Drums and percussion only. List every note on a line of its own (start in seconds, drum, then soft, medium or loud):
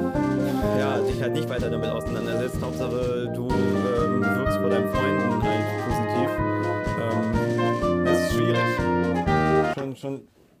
0.14 concert bass drum medium
0.14 snare medium
0.62 concert bass drum medium
0.62 snare medium
1.10 concert bass drum medium
1.10 snare medium
1.46 snare soft
1.58 concert bass drum medium
1.58 snare medium
1.82 snare soft
2.06 concert bass drum medium
2.06 snare medium
2.54 concert bass drum medium
2.54 snare medium
3.02 concert bass drum medium
3.02 snare medium
3.50 concert bass drum medium
3.50 snare medium
3.50 crash medium
3.98 concert bass drum medium
3.98 snare medium
4.22 snare medium
4.46 concert bass drum medium
4.70 snare soft
4.94 concert bass drum medium
4.94 snare medium
5.18 snare medium
5.30 snare soft
5.42 concert bass drum medium
5.42 snare medium
5.90 concert bass drum medium
5.90 snare medium
6.14 snare medium
6.38 concert bass drum medium
6.62 snare medium
6.86 concert bass drum medium
6.86 snare medium
7.10 snare medium
7.22 snare soft
7.34 concert bass drum medium
7.34 snare medium
7.34 crash soft
7.82 concert bass drum medium
7.82 snare medium
8.06 snare medium
8.30 concert bass drum medium
8.54 snare medium
8.79 concert bass drum medium
8.79 snare medium
9.02 snare medium
9.14 snare soft
9.26 concert bass drum medium
9.26 snare medium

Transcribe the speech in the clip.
ja, dich halt nicht weiter damit auseinandersetzt. Hauptsache, du ähm, wirkst vor deinen Freunden halt positiv. Ähm, das ist schwierig. Schon, schon